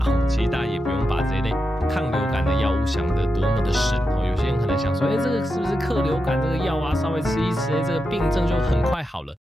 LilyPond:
<<
  \new Staff \with { instrumentName = "Grand piano" } { \time 4/4 \key bes \minor \tempo 4 = 188 <des des' des''>4 <f f' aes'>8 <f f' aes'>4 <des des' des''>8 <f f' aes'>8 <c c' c''>8~ | <c c' c''>8 <ees ees' ges'>4 <ees ees' ges'>4 <c c' c''>4 <des des' des''>8 | <des des' des''>4 <f f' aes'>8 <f f' aes'>4 <des des' des''>8 <f f' aes'>8 <ces ces' ces''>8~ | <ces ces' ces''>8 <ees ees' ges'>4 <f f' aes'>4 <des des' des''>4 <des des' des''>8 |
<des des' des''>4 <f f' ges'>8 <ges f' ges'>4 <des des' des''>8 <f f' ges'>8 <c c' c''>8~ | <c c' c''>8 <ees ees' ges'>4 <des des' ees'>4 <a, a a'>4 <cis cis' cis''>8 | <des des' des''>4 <f f' aes'>8 <ees ees' f'>4 <b, b b'>8 <dis dis' f'>8 <c c' c''>8 | }
  \new Staff \with { instrumentName = "Upright bass" } { \clef bass \time 4/4 \key bes \minor bes,,4. des,4. aes,,4~ | aes,,4. ees,4. des,4~ | des,4. aes,,4. aes,,4~ | aes,,4. des,4 f,8 ges,4~ |
ges,4. des,4. c,4~ | c,4. f,4 ces,8 bes,,4~ | bes,,4. g,,4. c,4 | }
>>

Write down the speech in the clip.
哈，其实大家也不用把这一类。抗流感的药物想得多么的神哦！有些人可能想说，诶，这个是不是克流感这个药啊？稍微吃一吃，诶，这个病症就很快好了。